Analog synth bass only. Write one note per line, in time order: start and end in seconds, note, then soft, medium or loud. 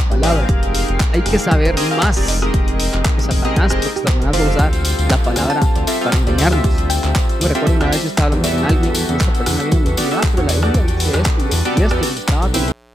0.11 0.44 A1 medium
0.49 0.83 F1 loud
0.88 0.97 F1 medium
1.26 1.36 F1 medium
1.65 1.74 F1 loud
2.17 2.49 F1 loud
2.54 2.88 F1 loud
2.93 3.02 F1 medium
3.31 3.41 F1 medium
3.70 3.79 F1 loud
4.22 4.55 F1 loud
4.59 4.93 D2 loud
4.99 5.08 D2 medium
5.36 5.47 D2 medium
5.76 5.84 D2 loud
6.27 6.60 D2 medium
6.64 6.98 D2 loud
7.04 7.13 D2 medium
7.41 7.52 D2 medium
7.81 7.90 D2 loud
8.32 8.65 E2 loud
8.69 9.04 E2 loud
9.09 9.18 E2 medium
9.46 9.57 E2 medium
9.86 9.95 E2 loud
10.37 10.70 E2 loud
10.74 11.09 E2 loud
11.14 11.23 E2 medium
11.51 11.62 E2 medium
11.91 12.00 E2 loud
12.42 12.72 B1 medium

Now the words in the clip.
palabra. Hay que saber más que Satanás, porque Satanás va a usar la palabra para engañarnos. Yo me recuerdo una vez yo estaba hablando con alguien y esta persona vino y me dijo, mira, pero la Biblia dice esto y esto y esto, como estaba como